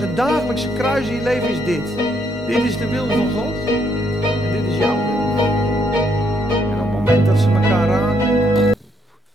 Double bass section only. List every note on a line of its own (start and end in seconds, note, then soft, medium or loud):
0.00 0.15 G#1 soft
0.28 1.28 G#1 medium
1.41 2.41 G#1 medium
2.54 3.54 G#1 medium
3.68 4.68 G#1 medium
4.81 5.81 G#1 medium
5.94 6.94 G#1 medium
7.08 8.07 G#1 medium
8.21 8.73 G#1 medium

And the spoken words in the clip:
Het dagelijkse kruis in je leven is dit. Dit is de wil van God. En dit is jouw wil. En op het moment dat ze elkaar raken,